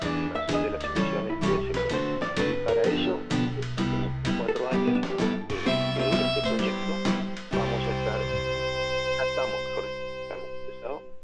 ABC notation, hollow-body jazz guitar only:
X:1
M:4/4
L:1/16
Q:"Swing" 1/4=128
K:C
V:1 name="Hollow-body jazz guitar"
d2 e2 _e2 d2 ^c2 =E2 G2 B2 | c2 d2 B2 _B2 A8- | A4 z2 A ^F G B, D G A2 z2 | C2 C4 A,2 G,6 z2 |
G16- | G16 |]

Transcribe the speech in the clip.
estimación de las emisiones y de secuestro. Y para eso, eh, en estos cuatro años, de que dura este proyecto, vamos a estar, estamos, mejor hemos empezado